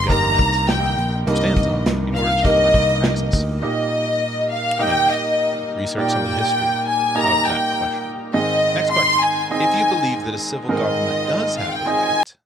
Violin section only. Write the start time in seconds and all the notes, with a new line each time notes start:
0.11 A#5
0.69 G5
1.27 D#5
2.16 F5
2.45 D#5
3.62 D#5
4.52 F5
4.81 G5
5.11 D#5
6.00 G5
6.87 G#5
7.17 A#5
7.45 G5
8.33 D#5
8.92 C6
9.22 G#5
9.52 G#5
10.71 D#5
11.59 F5
11.72 G5
11.87 G#5